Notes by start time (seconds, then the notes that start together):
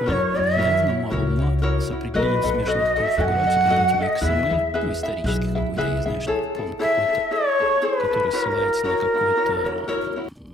Already playing: B4
0.06 F#2 E4 F#4 A#4 C#5 D5
0.13 C#5
0.35 F#2 E4 F#4 C#5
0.39 E5
0.58 E4 F#4 A#4 C#5
0.88 E4 F#4 C#5
1.10 C#2 E4 F#4 A#4 C#5
1.40 E4 F#4 C#5
1.62 E4 F#4 A#4 C#5
1.91 E4 F#4 C#5
2.14 B1 F#4 A4 B4 D#5
2.43 B1 F#4 A4 D#5
2.66 F#4 A4 B4 D#5
2.96 F#4 A4 D#5 E5
3.18 F#2 F#4 A4 B4 D#5 G#5
3.24 F#5
3.47 F#4 A4 D#5
3.69 F#4 A4 B4 D#5
3.99 F#4 A4 D#5 E5
4.07 D#5
4.21 E2 E4 G#4 B4 E5
4.50 E2 E4 G#4 E5
4.74 E4 G#4 B4 E5
5.03 E4 G#4 E5
5.24 B1 E4 G#4 B4
5.28 E5
5.55 E4 G#4 E5
5.77 C#2 E4 G#4 B4 E5
6.06 B1 E4 G#4 E5
6.27 E4 G#4 A4 C#5
6.56 E4 G#4 A4
6.79 E4 G#4 A4 C#5 E5
7.08 E4 G#4 A4
7.31 E4 G#4 A4 C#5
7.60 E4 G#4 A4
7.82 E4 G#4 A4 B4 C#5
8.11 E4 G#4 A4
8.33 E4 F#4 A#4 C#5
8.62 E4 F#4 C#5
8.84 E4 F#4 A#4 C#5
9.14 E4 F#4 C#5
9.35 E4 F#4 A#4 C#5
9.65 E4 F#4 C#5
9.88 E4 F#4 A#4 C#5
10.16 E4 F#4 C#5